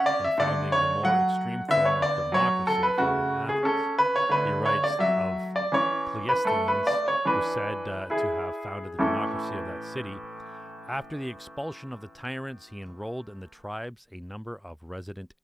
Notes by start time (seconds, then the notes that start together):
Already playing: C#4
0.06 D5
0.24 E5
0.38 D3 A3 D5
0.72 C#5
1.03 F#3 F#5
1.68 D3 B3 E5
1.85 C#5
2.02 D5
2.32 F#3 C#5
2.67 A4
2.83 B4
2.97 C#3 A3 F#4
3.49 G#4
3.63 C#4 A4
3.98 B4
4.16 C#5
4.29 D3 A3 B4
4.65 C#5
4.84 D5
4.99 F#3 E5
5.56 D5
5.72 E3 C#4 C#5
6.29 B4
6.45 A3 A4
6.68 B4
6.87 D5
7.08 C#5
7.25 E3 D4 B4
8.10 E4 G#4
8.98 A2 E3 C#4 E4 A4